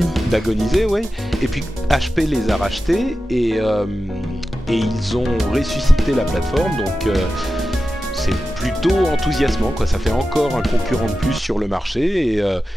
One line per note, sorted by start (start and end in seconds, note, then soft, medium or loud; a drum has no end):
0.01 0.32 B3 medium
0.01 0.32 E4 medium
0.01 0.32 F#4 medium
0.01 0.33 C#5 medium
0.01 closed hi-hat medium
0.15 0.37 C#2 medium
0.15 kick loud
0.15 snare loud
0.15 high conga medium
0.30 closed hi-hat medium
0.44 0.66 G1 medium
0.44 closed hi-hat medium
0.59 0.74 B3 medium
0.59 0.74 E4 medium
0.59 0.74 F#4 medium
0.59 0.74 D#5 loud
0.59 closed hi-hat soft
0.59 high conga medium
0.74 0.95 G#1 loud
0.74 kick loud
0.74 closed hi-hat loud
0.74 muted conga medium
0.89 closed hi-hat soft
1.03 closed hi-hat medium
1.03 muted conga medium
1.18 1.29 G#2 medium
1.18 1.49 B3 medium
1.18 1.49 F#4 medium
1.18 1.49 A#4 medium
1.18 1.49 C#5 medium
1.18 closed hi-hat soft
1.33 kick loud
1.33 snare loud
1.33 high conga medium
1.47 1.58 B1 medium
1.47 closed hi-hat medium
1.61 closed hi-hat medium
1.61 low conga medium
1.76 1.92 B1 medium
1.76 2.07 B3 medium
1.76 2.07 F#4 medium
1.76 2.07 A#4 medium
1.76 2.07 C#5 medium
1.76 closed hi-hat medium
1.91 2.12 C#2 medium
1.91 kick medium
1.91 closed hi-hat medium
2.06 closed hi-hat medium
2.20 2.41 G#1 medium
2.20 closed hi-hat medium
2.20 muted conga medium
2.34 2.65 B3 medium
2.34 2.65 F#4 medium
2.34 2.66 A#4 medium
2.34 2.66 C#5 loud
2.34 closed hi-hat medium
2.49 2.70 B1 medium
2.49 kick loud
2.49 snare loud
2.49 high conga medium
2.63 closed hi-hat medium
2.78 3.00 G1 loud
2.78 closed hi-hat medium
2.92 3.23 B3 loud
2.92 3.24 F#4 medium
2.92 3.24 A#4 medium
2.92 3.24 C#5 medium
2.92 closed hi-hat soft
2.92 high conga medium
3.51 3.82 B3 medium
3.51 3.82 F#4 medium
3.51 3.82 A#4 medium
3.51 3.82 C#5 loud
4.09 4.40 B3 medium
4.09 4.40 F#4 medium
4.09 4.40 A#4 medium
4.09 4.41 C#5 medium
4.24 high tom medium
4.53 mid tom medium
4.67 4.98 B3 medium
4.67 4.98 F#4 medium
4.67 4.99 A#4 medium
4.67 4.99 D#5 loud
4.67 mid tom medium
4.82 mid tom medium
5.11 floor tom medium
5.25 5.39 B3 medium
5.25 5.40 F#4 medium
5.25 5.40 A#4 medium
5.25 5.40 C#5 loud
5.25 floor tom loud
5.40 5.61 C#2 loud
5.40 7.71 C#3 medium
5.40 7.71 E3 medium
5.40 5.79 B3 medium
5.40 10.02 B3 medium
5.40 5.79 D#4 medium
5.40 5.79 E4 medium
5.40 5.79 G#4 medium
5.40 5.79 C#5 medium
5.40 7.71 D#5 medium
5.40 6.30 D#5 loud
5.40 kick loud
5.40 closed hi-hat loud
5.40 muted conga medium
5.55 closed hi-hat medium
5.69 closed hi-hat medium
5.69 muted conga medium
5.84 5.95 C#3 medium
5.84 closed hi-hat soft
5.99 kick loud
5.99 snare loud
5.99 high conga medium
6.12 6.51 B3 medium
6.12 6.52 D#4 medium
6.12 6.52 E4 medium
6.12 6.52 G#4 medium
6.12 6.52 A#4 loud
6.12 closed hi-hat medium
6.27 6.49 C#2 loud
6.27 6.40 G#3 medium
6.27 6.40 E4 medium
6.27 6.40 B4 loud
6.27 6.59 F#5 loud
6.27 closed hi-hat medium
6.27 low conga medium
6.42 closed hi-hat medium
6.57 6.78 C#3 loud
6.57 6.69 G#3 loud
6.57 6.69 E4 loud
6.57 6.69 B4 loud
6.57 6.88 G#5 loud
6.57 kick loud
6.57 closed hi-hat medium
6.57 muted conga soft
6.57 low conga loud
6.72 closed hi-hat medium
6.86 7.17 B3 medium
6.86 7.17 D#4 medium
6.86 7.17 E4 medium
6.86 7.17 G#4 medium
6.86 7.17 C#5 medium
6.86 7.08 E5 loud
6.86 closed hi-hat medium
6.86 muted conga soft
7.00 7.12 C#2 medium
7.00 7.42 G#3 loud
7.00 7.42 E4 loud
7.00 7.42 B4 loud
7.00 closed hi-hat medium
7.08 7.18 E5 medium
7.15 7.36 C#2 loud
7.15 7.74 D#5 loud
7.15 kick loud
7.15 snare loud
7.15 high conga medium
7.29 closed hi-hat medium
7.44 7.66 A#1 loud
7.44 7.73 B3 medium
7.44 7.73 D#4 medium
7.44 7.74 E4 medium
7.44 7.73 G#4 medium
7.44 7.74 C#5 medium
7.44 closed hi-hat medium
7.59 closed hi-hat medium
7.59 high conga medium
7.73 7.94 B1 loud
7.73 10.04 D3 medium
7.73 10.04 A3 medium
7.73 8.19 C#5 loud
7.73 kick loud
7.73 closed hi-hat medium
7.73 muted conga medium
7.88 closed hi-hat soft
8.02 closed hi-hat medium
8.02 muted conga medium
8.17 8.28 B1 loud
8.17 8.48 D3 medium
8.17 8.48 B3 medium
8.17 8.48 F#4 medium
8.17 8.48 A4 medium
8.17 8.48 C#5 medium
8.17 8.54 D#5 medium
8.17 closed hi-hat medium
8.32 kick loud
8.32 snare loud
8.32 high conga medium
8.46 closed hi-hat medium
8.54 8.63 D#5 medium
8.60 8.82 A1 medium
8.60 8.73 A3 medium
8.60 8.73 F#4 medium
8.60 8.73 C#5 medium
8.60 8.83 E5 medium
8.60 closed hi-hat medium
8.75 9.14 B3 medium
8.75 9.14 D4 medium
8.75 9.14 F#4 medium
8.75 9.14 A4 medium
8.75 9.14 E5 medium
8.75 closed hi-hat medium
8.83 8.91 G#5 medium
8.89 9.11 C#2 loud
8.89 9.02 A3 loud
8.89 9.02 F#4 loud
8.89 9.02 C#5 loud
8.89 9.77 F#5 loud
8.89 kick medium
8.89 closed hi-hat medium
8.89 muted conga soft
9.05 closed hi-hat medium
9.19 9.40 B1 loud
9.19 closed hi-hat medium
9.19 muted conga medium
9.34 9.75 A3 loud
9.34 9.75 F#4 medium
9.34 9.75 C#5 loud
9.34 closed hi-hat medium
9.47 9.69 C#2 loud
9.47 9.79 B3 medium
9.47 9.79 D4 medium
9.47 9.79 F#4 medium
9.47 9.79 A4 medium
9.47 9.79 C#5 medium
9.47 kick loud
9.47 snare loud
9.47 high conga medium
9.63 closed hi-hat medium
9.77 9.99 D2 loud
9.77 closed hi-hat medium
9.92 closed hi-hat medium
9.92 high conga medium
10.06 10.28 D#2 loud
10.06 11.38 D#3 medium
10.06 11.38 F#3 medium
10.06 10.45 C#4 medium
10.06 11.38 C#4 medium
10.06 10.45 F4 medium
10.06 10.45 F#4 medium
10.06 10.45 A#4 medium
10.06 10.45 D#5 medium
10.06 11.38 F5 medium
10.06 10.89 F5 loud
10.06 kick loud
10.06 closed hi-hat loud
10.06 muted conga medium
10.21 closed hi-hat soft
10.36 closed hi-hat medium
10.36 muted conga medium
10.50 10.61 D#3 loud
10.50 closed hi-hat medium
10.65 kick loud
10.65 snare loud
10.65 high conga medium
10.79 11.18 C#4 medium
10.79 11.18 F4 medium
10.79 11.18 F#4 medium
10.79 11.18 A#4 medium
10.79 11.18 C#5 medium
10.79 closed hi-hat medium
10.88 10.96 D5 medium
10.93 11.15 F#2 medium
10.93 11.06 A#3 medium
10.93 11.06 F#4 medium
10.93 11.06 C#5 medium
10.93 11.38 D#5 loud
10.93 closed hi-hat medium
10.93 low conga medium
11.08 closed hi-hat medium
11.22 11.38 D#3 loud
11.22 11.36 A#3 loud
11.22 11.36 F#4 loud
11.22 11.36 C#5 loud
11.22 kick medium
11.22 closed hi-hat medium
11.22 muted conga soft
11.22 low conga medium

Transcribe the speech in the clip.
Euh, d'agoniser, oui. Et puis HP les a rachetés et euh, et ils ont ressuscité la plateforme. Donc c'est plutôt enthousiasmant quoi. Ça fait encore un concurrent de plus sur le marché et